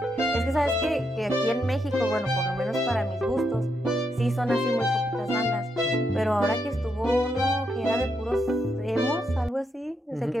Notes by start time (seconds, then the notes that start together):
Already playing: A2
0.02 A4 B4
0.18 C4 E4 A4 C5 F5
0.35 E2
0.66 A4 C5 E5
0.82 C4 E4 A4 C5
0.99 C3
1.30 C4 E4 G4 C5 D5
1.62 G2
1.93 C4 E4 G4 C5
2.26 C3 G5
2.57 G4 C5
2.73 C4 E4 G4 C5 E5
2.90 G2
3.21 G4 C5
3.37 C4 E4 G4 C5
3.54 B2
3.85 B3 D4 F4 B4 D5
4.18 B2
4.49 B3 D4 F4 G4 C5
4.82 B2 G5
5.13 F4 B4
5.29 B3 D4 F4 B4 F5
5.45 B2
5.76 F4 B4 E5
5.92 B3 D4 F4 A4
6.09 G2
6.40 B3 D4 G4 B4 D5
6.73 D2
7.04 B3 D4 G4 B4
7.37 G2 G5
7.68 G4 A4
7.84 B3 D4 G4 B4 E5
8.01 D2
8.32 G4 B4
8.48 B3 D4 G4 B4
8.65 A2
8.95 C4 E4 A4 C5 D5
9.28 E2